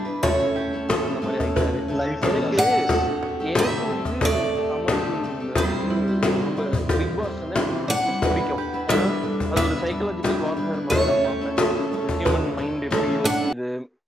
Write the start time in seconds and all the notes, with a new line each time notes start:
Already playing: B3 G4 E5
0.05 D4 E4 B4
0.23 E3 A3 C#4 E4 A4 C#5, cajon bass, cajon slap
0.39 C#4 E4 A4
0.56 G4
0.73 C#4 E4 A4, cajon slap
0.89 E3 A3 C#4 E4 A4, cajon slap
1.05 C#4 E4 A4
1.22 A3 C#4 E4 A4, cajon slap
1.40 cajon bass, cajon slap
1.56 B4, cajon bass, cajon slap
1.74 cajon slap
1.88 A3 C#4 E4 A4
2.22 E3 A3 C#4 E4 A4, cajon slap
2.55 A3 C#4 D4 E4 A4 F#5
2.71 C#4 E4 A4
2.89 D3 A3 C4 G4 A4, cajon bass, cajon slap
3.07 C4 G4 A4
3.23 F#4
3.39 C4 G4 A4, cajon slap
3.55 D3 A3 C4 G4 A4 E5, cajon slap
3.89 A3 C4 G4 A4, cajon slap
4.05 cajon bass, cajon slap
4.21 A3 A4 D5, cajon bass, cajon slap
4.38 cajon slap
4.55 A3 C4 G4 A4, cajon slap
4.88 D3 A3 C4 G4 A4, cajon slap
5.24 A3 C4 G4 A4
5.40 C4 G4 A4
5.55 C3 E3 G3 C4 E4 G4 C5, cajon bass, cajon slap
5.73 G3 C4 E4 C5
5.90 E4
6.06 G3 C4 E4 C5, cajon slap
6.23 C3 E3 G3 C4 E4 F#4 C5, cajon slap
6.39 G3 C4 E4 C5
6.57 G3 C4 E4 C5, cajon slap
6.73 cajon bass
6.89 G4, cajon bass, cajon slap
7.07 cajon slap
7.23 G3 C4 E4 C5, cajon slap
7.55 C3 E3 G3 C4 E4 C5, cajon slap
7.88 G3 C4 D4 E4 F#5
8.06 G3 C4 E4 C5
8.22 E3 G3 D4 E4 B4, cajon bass, cajon slap
8.39 D4 E4 B4
8.58 G4
8.73 D4 E4 B4, cajon slap
8.89 E3 G3 B3 D4 E4 A4 B4 E5, cajon slap
9.23 G3 D4 E4 B4, cajon slap
9.40 cajon bass, cajon slap
9.56 B3 B4 E5, cajon bass, cajon slap
9.74 cajon slap
9.90 G3 D4 E4 B4, cajon slap
10.23 E3 G3 D4 E4 G4 B4, cajon slap
10.57 G3 D4 E4 B4
10.73 D4 E4 B4
10.90 E3 A3 C#4 E4 A4 C#5, cajon bass, cajon slap
11.06 C#4 E4 A4
11.24 G4
11.41 C#4 E4 A4, cajon slap
11.57 E3 A3 C#4 E4 A4, cajon slap
11.75 C#4 E4 A4
11.92 A3 C#4 E4 A4, cajon slap
12.09 cajon bass, cajon slap
12.25 B4, cajon bass, cajon slap
12.43 cajon slap
12.57 A3 C#4 E4 A4, cajon slap
12.90 E3 A3 C#4 E4 A4, cajon slap
13.24 A3 C#4 D4 E4 A4 F#5
13.41 C#4 E4 A4